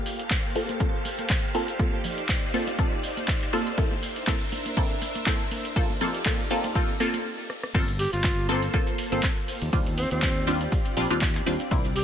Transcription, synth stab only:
0.55 A#3 C4 F4 A4
0.80 A#3 C4 F4 A4
1.54 A#3 C4 F4 A4
1.79 A#3 C4 F4 A4
2.54 A#3 C4 F4 A4
2.78 A#3 C4 F4 A4
3.53 A#3 C4 F4 A4
3.78 A#3 C4 E4 A4
4.27 A#3 C4 E4 A4
4.77 A#3 C4 E4 A4
5.26 A#3 C4 E4 A4
5.76 A#3 C4 F4 A4
6.01 A#3 C4 F4 A4
6.26 A#3 C4 F4 A4
6.50 A#3 C4 F4 A4
6.75 A#3 C4 F4 A4
7.00 A#3 C4 F4 A4
7.74 A#3 C4 F4 A4
8.49 A#3 C4 F4 A4
8.74 A#3 C4 F4 A4
9.12 A#3 C4 F4 A4
9.73 G3 C4 D4 F4
10.47 G3 C4 D4 F4
10.97 G3 C4 D4 F4
11.10 G3 C4 D4 F4
11.46 G3 C4 D4 F4
11.71 A#3 C4 D4 E4

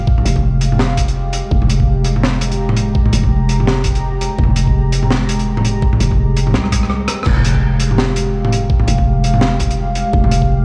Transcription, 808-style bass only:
Already playing: F1
0.25 F1
1.51 F1
3.13 F1
4.39 F1
6.00 F1
6.54 C2
7.26 F1
8.88 F1
10.13 F1

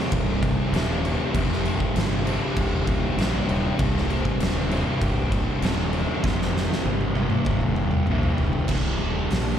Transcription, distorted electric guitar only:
Already playing: C2 G2 C3
0.72 C2 G2 C3
1.32 C2 G2 C3
2.25 C2 G2 C3
3.17 C2 G2 C3
3.77 C2 G2 C3
4.69 C2 G2 C3
5.61 C2 G2 C3
6.22 C2 G2 C3
7.15 C2 G2 C3
8.08 C2 G2 C3
8.68 C2 G2 C3

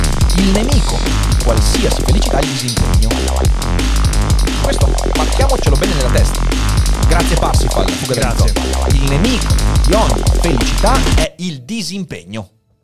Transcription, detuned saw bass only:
Already playing: F1
0.21 F1
0.72 F1
1.06 G#1
2.77 F1
3.45 F1
5.66 G1
6.18 F1
6.52 G#1
8.22 F1
8.90 F1
9.24 G#1
10.61 F1
11.12 F1

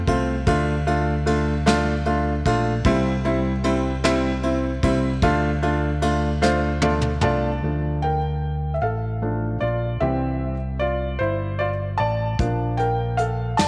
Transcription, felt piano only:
0.07 A3 C4 F4
0.47 A3 D4 F4
0.87 A3 D4 F4
1.26 A3 D4 F4
1.66 A3 D4 F4
2.06 A3 D4 F4
2.46 A3 D4 F4
2.85 G3 C4 E4
3.24 G3 C4 E4
3.64 G3 C4 E4
4.04 G3 C4 E4
4.43 C4 E4
4.83 G3 C4 E4
5.23 A3 D4 F4
5.62 A3 D4 F4
6.02 A3 D4 F4
6.42 A3 D4 F4 C5
6.82 A3 D4 F4 D5
7.22 A3 D4 F4 D5 A5
7.63 F3 A3 D4
8.02 A#4 G5
8.74 E5
8.82 A4 F5
9.22 F3 A3 D4
9.61 F4 D5
10.00 E3 G3 C4 G4 E5
10.80 F4 D5
11.19 E4 C5
11.59 F4 D5
11.98 D5 A5
12.39 F3 A#3 D4
12.77 A#4 G5
13.17 A4 F5
13.57 D5 A5

